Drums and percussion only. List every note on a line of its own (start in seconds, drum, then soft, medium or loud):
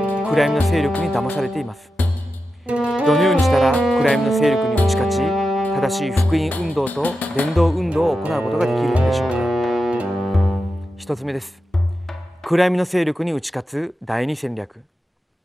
0.08 riq soft
0.08 darbuka ka soft
0.25 riq soft
0.25 darbuka ka soft
0.60 riq medium
0.60 darbuka dum medium
0.94 riq soft
0.94 darbuka tek medium
1.13 riq soft
1.29 riq soft
1.29 darbuka tek medium
1.64 darbuka ka soft
1.99 riq medium
1.99 darbuka dum medium
2.16 riq soft
2.16 darbuka ka soft
2.34 riq soft
2.86 riq soft
3.04 riq soft
3.04 darbuka ka soft
3.38 riq medium
3.38 darbuka dum medium
3.74 riq soft
3.74 darbuka tek medium
3.91 riq soft
4.08 riq soft
4.08 darbuka tek medium
4.44 darbuka ka soft
4.77 riq medium
4.77 darbuka dum medium
4.95 riq soft
4.95 darbuka ka soft
5.12 darbuka ka soft
5.65 riq soft
5.65 darbuka ka soft
6.17 riq medium
6.17 darbuka dum medium
6.51 riq medium
6.51 darbuka tek medium
6.69 riq soft
6.69 darbuka ka soft
6.86 riq soft
6.86 darbuka tek medium
6.95 darbuka ka medium
7.03 riq medium
7.03 darbuka tek medium
7.12 darbuka ka medium
7.21 riq medium
7.21 darbuka tek medium
7.31 darbuka ka medium
7.39 riq medium
7.39 darbuka tek medium
7.48 darbuka ka medium
7.56 darbuka dum medium
7.73 darbuka ka soft
8.43 darbuka ka soft
8.60 darbuka ka soft
8.95 darbuka dum medium
9.30 darbuka tek medium
9.64 darbuka tek medium
9.99 darbuka ka soft
10.34 darbuka dum medium
10.52 darbuka ka soft
11.21 darbuka ka soft
11.39 darbuka ka soft
11.74 darbuka dum medium
12.09 darbuka tek medium
12.44 darbuka tek medium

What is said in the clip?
暗闇の勢力に騙されています。どのようにしたら暗闇の勢力に打ち勝ち正しい福音運動と伝道運動を行うことができるんでしょうか。一つ目です。暗闇の勢力に打ち勝つ第二戦略。